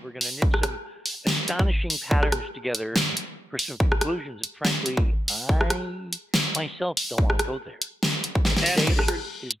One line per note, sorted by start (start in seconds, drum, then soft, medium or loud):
0.21 open hi-hat medium
0.42 kick loud
0.54 cross-stick medium
0.63 cross-stick medium
0.63 closed hi-hat medium
1.06 open hi-hat medium
1.27 snare loud
1.48 closed hi-hat medium
1.59 kick loud
1.90 open hi-hat medium
2.11 kick loud
2.23 cross-stick medium
2.32 cross-stick medium
2.32 closed hi-hat medium
2.75 closed hi-hat medium
2.96 snare loud
3.17 closed hi-hat medium
3.59 open hi-hat medium
3.80 kick loud
3.92 cross-stick medium
4.01 cross-stick medium
4.01 closed hi-hat medium
4.43 closed hi-hat medium
4.65 snare loud
4.86 closed hi-hat medium
4.97 kick loud
5.28 open hi-hat loud
5.49 kick loud
5.61 cross-stick medium
5.70 cross-stick medium
5.70 closed hi-hat medium
6.13 closed hi-hat medium
6.34 snare loud
6.55 closed hi-hat medium
6.97 open hi-hat loud
7.18 kick loud
7.30 cross-stick medium
7.39 cross-stick medium
7.39 closed hi-hat medium
7.82 closed hi-hat medium
8.03 snare loud
8.24 closed hi-hat medium
8.35 kick loud
8.45 snare medium
8.56 snare medium
8.66 open hi-hat loud
8.78 snare medium
8.87 kick loud
8.87 crash medium
8.99 cross-stick medium
9.08 cross-stick medium
9.08 closed hi-hat medium